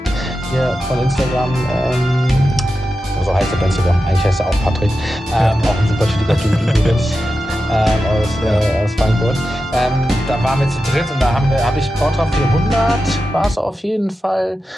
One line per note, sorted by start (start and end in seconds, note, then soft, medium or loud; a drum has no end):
0.00 2.26 C4 medium
0.00 2.25 A4 medium
0.04 0.68 F1 medium
0.04 1.91 F2 medium
0.04 4.48 G3 medium
0.04 0.12 F5 medium
0.04 kick loud
0.04 closed hi-hat medium
0.12 0.20 F5 medium
0.21 0.28 F5 medium
0.28 0.35 F5 medium
0.35 0.43 F5 medium
0.42 2.29 F3 medium
0.42 0.50 F5 medium
0.42 closed hi-hat medium
0.50 0.58 F5 medium
0.58 0.66 F5 medium
0.67 0.74 F5 medium
0.75 0.82 F5 medium
0.80 1.12 F1 medium
0.80 2.29 G3 medium
0.80 0.87 G5 medium
0.80 closed hi-hat medium
0.88 0.95 G5 medium
0.95 1.03 G5 medium
1.03 1.10 G5 medium
1.11 1.16 G5 medium
1.16 2.11 F1 medium
1.16 1.89 F4 medium
1.16 1.23 A5 loud
1.16 kick medium
1.16 snare loud
1.16 closed hi-hat medium
1.23 1.31 A5 medium
1.32 1.39 A5 medium
1.39 1.47 A5 medium
1.47 1.54 A5 loud
1.54 2.29 C4 medium
1.54 1.62 A5 medium
1.54 closed hi-hat medium
1.62 1.70 A5 medium
1.70 1.77 A5 medium
1.78 1.85 A5 medium
1.85 1.93 A5 medium
1.90 2.28 F4 medium
1.90 2.00 F5 medium
1.90 closed hi-hat medium
2.01 2.07 F5 medium
2.08 2.15 F5 medium
2.15 2.23 F5 medium
2.24 4.15 G2 medium
2.24 2.32 F5 medium
2.29 2.91 G1 medium
2.29 4.50 B3 medium
2.29 8.94 D4 medium
2.29 4.50 B4 medium
2.29 2.37 G5 loud
2.29 kick loud
2.29 closed hi-hat medium
2.38 2.45 G5 medium
2.46 2.52 G5 medium
2.53 2.60 G5 medium
2.61 2.68 G5 medium
2.65 4.52 G3 medium
2.65 closed hi-hat medium
2.69 2.76 G5 medium
2.76 2.83 G5 loud
2.84 2.91 G5 medium
2.92 2.99 G5 medium
2.99 4.52 B3 medium
2.99 3.07 G5 medium
3.04 3.35 G1 medium
3.04 3.14 G5 medium
3.04 closed hi-hat medium
3.15 3.22 G5 medium
3.22 3.29 G5 medium
3.30 3.37 G5 medium
3.37 4.14 G4 medium
3.37 3.45 G5 medium
3.41 4.34 G1 medium
3.41 3.49 F5 medium
3.41 kick medium
3.41 snare loud
3.41 closed hi-hat medium
3.50 3.56 F5 medium
3.56 3.64 F5 medium
3.65 3.71 F5 medium
3.71 3.79 F5 medium
3.77 7.27 D4 medium
3.77 3.87 G5 medium
3.77 closed hi-hat medium
3.87 3.94 G5 medium
3.95 4.02 G5 medium
4.02 4.09 G5 medium
4.10 4.17 G5 medium
4.15 4.52 G4 medium
4.15 4.25 G5 medium
4.15 closed hi-hat medium
4.25 4.32 G5 medium
4.32 4.40 G5 medium
4.41 4.48 G5 medium
4.48 6.38 D2 medium
4.48 8.94 E3 medium
4.48 8.94 F3 medium
4.48 11.17 A4 medium
4.48 4.54 G5 medium
4.52 5.14 D1 medium
4.52 4.61 A5 medium
4.52 kick loud
4.52 closed hi-hat medium
4.62 4.69 A5 medium
4.69 4.76 A5 medium
4.76 4.84 A5 medium
4.85 4.92 A5 medium
4.89 6.75 A2 medium
4.89 5.00 A5 medium
4.89 closed hi-hat medium
5.01 5.07 A5 medium
5.08 5.14 A5 medium
5.14 5.22 A5 medium
5.22 5.30 A5 medium
5.26 5.58 D1 medium
5.26 7.12 D3 medium
5.26 closed hi-hat medium
5.31 5.38 A5 medium
5.38 5.45 A5 medium
5.46 5.52 A5 medium
5.52 5.60 A5 medium
5.60 6.57 D1 medium
5.60 5.68 A5 medium
5.60 kick medium
5.60 snare medium
5.60 closed hi-hat medium
5.65 5.73 F5 medium
5.74 5.81 F5 medium
5.82 5.90 F5 medium
5.90 5.99 F5 medium
6.01 8.24 A3 medium
6.01 6.10 E5 medium
6.01 closed hi-hat medium
6.10 6.18 E5 medium
6.19 6.25 E5 medium
6.26 6.32 E5 medium
6.32 6.40 E5 medium
6.38 6.47 E5 medium
6.38 closed hi-hat medium
6.47 6.55 E5 medium
6.56 6.62 E5 medium
6.62 6.70 E5 medium
6.70 6.78 E5 medium
6.75 7.37 D1 medium
6.75 8.61 D2 medium
6.75 6.85 D5 medium
6.75 kick loud
6.75 closed hi-hat medium
6.85 6.93 D5 medium
6.93 6.99 D5 medium
6.99 7.07 D5 medium
7.07 7.15 D5 medium
7.12 8.98 A2 medium
7.12 7.22 F5 medium
7.12 closed hi-hat medium
7.23 7.29 F5 medium
7.29 7.37 F5 medium
7.37 7.45 F5 medium
7.45 7.80 D1 loud
7.45 7.52 F5 medium
7.49 8.98 D3 medium
7.49 7.60 F5 medium
7.49 closed hi-hat medium
7.60 7.68 F5 medium
7.68 7.76 F5 medium
7.76 7.82 F5 medium
7.83 8.60 E4 medium
7.83 7.87 F5 medium
7.87 8.80 D1 medium
7.87 7.95 E5 medium
7.87 kick medium
7.87 snare loud
7.87 closed hi-hat medium
7.95 8.02 E5 medium
8.03 8.11 E5 medium
8.11 8.17 E5 medium
8.18 8.26 E5 medium
8.24 8.99 A3 medium
8.24 8.35 E5 medium
8.24 closed hi-hat medium
8.35 8.42 E5 medium
8.43 8.50 E5 medium
8.51 8.58 E5 medium
8.58 8.98 E4 medium
8.58 8.66 E5 medium
8.58 closed hi-hat medium
8.98 9.60 F1 medium
8.98 10.84 F2 medium
8.98 13.40 G3 medium
8.98 11.19 C4 medium
8.98 11.19 F4 medium
8.98 9.06 F5 medium
8.98 kick medium
8.98 closed hi-hat medium
9.06 9.13 F5 medium
9.13 9.21 F5 medium
9.22 9.30 F5 medium
9.30 9.36 F5 medium
9.35 11.21 F3 medium
9.35 9.45 F5 medium
9.35 closed hi-hat medium
9.45 9.52 F5 medium
9.53 9.60 F5 medium
9.60 9.68 F5 medium
9.72 10.03 F1 medium
9.72 11.21 G3 medium
9.72 9.80 G5 medium
9.72 closed hi-hat medium
9.81 9.88 G5 medium
9.89 9.95 G5 medium
9.96 10.03 G5 medium
10.04 10.11 G5 medium
10.10 11.02 F1 medium
10.10 10.83 F4 medium
10.10 10.18 A5 loud
10.10 kick medium
10.10 snare loud
10.10 closed hi-hat medium
10.18 10.26 A5 medium
10.26 10.33 A5 medium
10.34 10.41 A5 medium
10.42 10.48 A5 medium
10.47 11.21 C4 medium
10.47 10.56 A5 medium
10.47 closed hi-hat medium
10.57 10.63 A5 medium
10.63 10.71 A5 medium
10.72 10.79 A5 medium
10.79 10.87 A5 medium
10.84 11.21 F4 medium
10.84 10.93 F5 medium
10.84 closed hi-hat medium
10.94 11.01 F5 medium
11.02 11.08 F5 medium
11.09 11.15 F5 medium
11.15 11.23 F5 medium
11.20 11.83 G1 loud
11.20 13.07 G2 medium
11.20 13.42 B3 medium
11.20 13.41 D4 medium
11.20 13.41 B4 medium
11.20 11.30 G5 medium
11.20 kick loud
11.20 closed hi-hat medium
11.31 11.38 G5 medium
11.38 11.45 G5 medium
11.45 11.52 G5 medium
11.53 11.59 G5 medium
11.57 13.44 G3 medium
11.57 11.67 G5 medium
11.57 closed hi-hat medium
11.68 11.75 G5 medium
11.76 11.82 G5 medium
11.83 11.90 G5 medium
11.91 12.26 G1 loud
11.91 13.44 B3 medium
11.91 11.97 G5 medium
11.96 12.05 G5 medium
11.96 closed hi-hat medium
12.05 12.13 G5 medium
12.13 12.20 G5 medium
12.21 12.28 G5 medium
12.29 13.06 G4 medium
12.29 12.36 G5 medium
12.29 snare medium
12.33 13.26 G1 medium
12.33 12.43 G5 medium
12.33 kick medium
12.43 12.51 G5 medium
12.52 12.58 G5 medium
12.59 12.66 G5 medium
12.67 13.45 D4 medium
12.67 12.74 G5 medium
12.67 snare medium
12.74 12.81 G5 medium
12.82 12.88 G5 medium
12.88 12.95 G5 medium
12.88 snare medium
12.95 13.03 G5 medium
13.07 13.44 G4 medium
13.07 snare medium
13.44 13.57 D1 medium
13.44 13.57 D2 medium
13.44 13.57 F3 medium
13.44 13.57 D4 medium
13.44 13.57 E4 medium
13.44 13.57 A4 medium
13.44 kick medium
13.44 closed hi-hat medium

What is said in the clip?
hier von Instagram, ähm, so heißt er bei Instagram, eigentlich heißt er auch Patrick, ähm, auch ein super chilliger Dude übrigens, ähm, aus, Ja. äh, aus Frankfurt. Ähm, da waren wir zu dritt und da haben wir, habe ich Portra 400, war es auf jeden Fall,